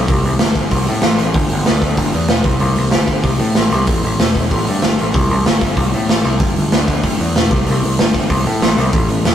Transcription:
0.08 0.24 C2 medium
0.08 kick loud
0.08 open hi-hat medium
0.24 0.40 C2 medium
0.24 open hi-hat medium
0.39 0.71 G1 medium
0.39 snare loud
0.39 open hi-hat medium
0.55 kick medium
0.55 open hi-hat medium
0.71 0.87 C2 medium
0.71 kick medium
0.71 open hi-hat medium
0.87 1.04 A2 medium
0.87 open hi-hat medium
1.01 1.19 A1 medium
1.01 snare loud
1.01 open hi-hat medium
1.18 1.34 A1 medium
1.18 open hi-hat medium
1.34 1.50 G1 loud
1.34 kick loud
1.34 open hi-hat medium
1.50 1.67 G1 medium
1.50 open hi-hat medium
1.66 1.97 D2 medium
1.66 snare loud
1.66 open hi-hat medium
1.82 kick medium
1.82 open hi-hat medium
1.97 2.13 G1 medium
1.97 kick medium
1.97 open hi-hat medium
2.12 2.29 E2 medium
2.12 open hi-hat medium
2.28 2.44 E1 medium
2.28 snare loud
2.28 open hi-hat medium
2.44 2.60 C2 medium
2.44 kick loud
2.44 open hi-hat medium
2.59 2.76 C2 medium
2.59 open hi-hat medium
2.76 2.93 C2 medium
2.76 open hi-hat medium
2.91 3.23 G1 medium
2.91 snare loud
2.91 open hi-hat medium
3.08 kick medium
3.08 open hi-hat soft
3.24 3.39 C2 medium
3.24 kick loud
3.24 open hi-hat medium
3.39 3.55 A2 medium
3.39 open hi-hat medium
3.55 3.71 A1 medium
3.55 snare loud
3.55 open hi-hat medium
3.72 3.87 C2 medium
3.72 open hi-hat medium
3.87 4.03 A1 medium
3.87 kick loud
3.87 open hi-hat medium
4.03 4.19 A1 medium
4.03 open hi-hat medium
4.19 4.50 E1 medium
4.19 snare loud
4.19 open hi-hat medium
4.35 kick medium
4.35 open hi-hat medium
4.51 4.66 A1 loud
4.51 kick loud
4.51 open hi-hat medium
4.67 4.82 G2 medium
4.67 open hi-hat medium
4.82 4.98 G1 medium
4.82 snare loud
4.82 open hi-hat medium
4.99 5.14 A1 medium
4.99 open hi-hat medium
5.14 5.29 C2 medium
5.14 kick loud
5.14 open hi-hat medium
5.30 5.45 C2 medium
5.30 open hi-hat soft
5.46 5.76 G1 medium
5.46 snare loud
5.46 open hi-hat medium
5.61 kick medium
5.61 open hi-hat medium
5.77 5.92 C2 medium
5.77 kick loud
5.77 open hi-hat medium
5.93 6.09 A2 medium
5.93 open hi-hat medium
6.09 6.24 A1 medium
6.09 snare loud
6.09 open hi-hat medium
6.24 6.39 C2 medium
6.24 open hi-hat medium
6.40 6.55 G1 medium
6.40 kick loud
6.40 open hi-hat medium
6.56 6.72 G1 medium
6.56 open hi-hat medium
6.72 7.03 D2 medium
6.72 snare loud
6.72 open hi-hat medium
6.88 kick medium
6.88 open hi-hat medium
7.03 7.19 G1 medium
7.03 kick medium
7.03 open hi-hat medium
7.20 7.35 E2 medium
7.20 open hi-hat medium
7.36 7.51 E1 medium
7.36 snare loud
7.36 open hi-hat medium
7.51 7.66 C2 medium
7.51 kick loud
7.51 open hi-hat medium
7.67 7.83 C2 medium
7.67 open hi-hat medium
7.84 7.99 C2 medium
7.84 open hi-hat medium
7.99 8.29 G1 medium
7.99 snare loud
7.99 open hi-hat medium
8.15 kick medium
8.15 open hi-hat medium
8.30 8.45 C2 medium
8.30 kick loud
8.30 open hi-hat medium
8.46 8.61 A2 medium
8.46 open hi-hat medium
8.62 8.77 A1 medium
8.62 snare loud
8.62 open hi-hat medium
8.78 8.93 C2 medium
8.78 open hi-hat medium
8.93 9.08 A1 medium
8.93 kick loud
8.93 open hi-hat medium
9.09 9.25 A1 medium
9.09 open hi-hat medium
9.25 9.35 E1 medium
9.25 snare loud
9.25 open hi-hat medium

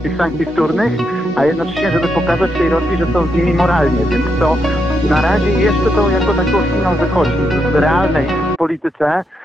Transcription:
0.00 0.96 B1 medium
0.00 8.56 D#3 medium
0.00 0.95 B3 medium
0.00 0.97 F#4 medium
0.00 8.56 F#4 medium
0.00 1.01 B4 medium
0.07 0.19 F#3 medium
0.21 0.28 F#3 medium
0.34 0.38 D#3 medium
0.47 0.58 D#4 medium
0.59 0.67 A#3 medium
0.72 0.80 A#3 medium
0.86 0.97 B2 loud
0.99 8.56 B1 medium
0.99 8.56 A#2 medium
0.99 1.03 B2 loud
0.99 8.56 C#4 medium
0.99 1.80 F#4 medium
0.99 5.19 F#5 medium
1.12 1.23 F#3 medium
1.25 1.33 F#3 loud
1.38 1.43 B3 medium
1.51 1.56 F#3 medium
1.64 1.72 F#3 medium
1.77 1.85 D#4 loud
1.77 2.02 D#5 loud
1.90 1.98 B2 medium
2.03 2.08 F#3 medium
2.03 2.30 C#5 medium
2.16 2.28 F#3 medium
2.29 2.37 B2 medium
2.29 2.56 B4 medium
2.42 2.47 B3 loud
2.55 2.63 D#4 medium
2.55 2.92 F#4 medium
2.68 2.76 F#3 medium
2.81 2.89 D#4 medium
2.94 3.06 F#3 medium
3.08 3.12 B2 medium
3.20 3.32 F#3 medium
3.34 3.41 F#3 medium
3.46 3.51 B3 loud
3.60 3.64 F#3 medium
3.60 4.13 F#4 medium
3.73 3.80 F#3 medium
3.86 3.93 D#4 medium
3.99 4.06 B2 medium
4.12 4.16 F#3 loud
4.12 4.60 B4 medium
4.25 4.37 F#3 medium
4.38 4.46 B2 medium
4.51 4.56 B3 medium
4.64 4.72 D#4 medium
4.64 5.01 C#5 loud
4.77 4.85 F#3 medium
4.90 4.98 D#4 loud
5.03 5.15 F#3 medium
5.16 5.21 B2 medium
5.16 5.70 B4 loud
5.16 8.56 C#5 medium
5.29 5.41 F#3 medium
5.42 5.50 F#3 loud
5.55 5.60 B3 loud
5.68 5.73 F#3 medium
5.68 6.22 F#4 medium
5.81 5.89 F#3 medium
5.94 6.02 D#4 loud
6.08 6.15 B2 medium
6.20 6.25 F#3 loud
6.20 6.47 A#4 medium
6.33 6.45 F#3 medium
6.46 6.54 B2 medium
6.46 6.95 B4 medium
6.59 6.64 B3 loud
6.73 6.80 D#4 medium
6.86 6.93 F#3 medium
6.99 7.07 D#4 loud
7.12 7.24 F#3 medium
7.25 7.30 B2 loud
7.25 7.50 A#4 loud
7.38 7.50 F#3 medium
7.51 7.59 F#3 loud
7.51 7.99 B4 loud
7.65 7.69 B3 loud
7.77 7.82 F#3 medium
7.90 7.98 F#3 medium
8.03 8.11 D#4 medium
8.16 8.24 B2 medium
8.29 8.34 F#3 loud
8.29 8.56 F#4 loud
8.42 8.54 F#3 medium

